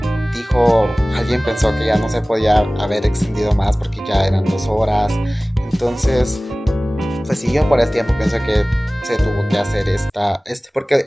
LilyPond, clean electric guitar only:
\new Staff \with { instrumentName = "Clean electric guitar" } { \time 4/4 \key a \phrygian \tempo 4 = 95 <ees' g' c''>16 r8 <ees' g' c''>16 r16 <ees' g' c''>16 r8. <ees' fis' d''>16 r8 <ees' fis' c''>16 r8 <ees' fis' c''>16 | <c' f' bes'>16 r8 <c' f' bes'>16 r16 <c' f' bes'>16 r8. <c' f' c''>16 r8 <c' f' bes'>16 r8 <c' f' bes'>16 | <cis' g' b'>16 r8 <cis' g' b'>16 r16 <cis' g' b'>16 r8. <cis' g' cis''>16 r8 <cis' g' b'>16 r8 <cis' g' b'>16 | <c' f' bes'>16 r8 <c' f' bes'>16 r16 <c' f' bes'>16 r8. <c' f' c''>16 r8 <c' f' bes'>16 r8 <c' f' bes'>16 | }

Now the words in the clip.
dijo, alguien pensó que ya no se podía haber extendido más porque ya eran dos horas. Entonces, pues sí, yo por el tiempo pienso que se tuvo que hacer esta, este, porque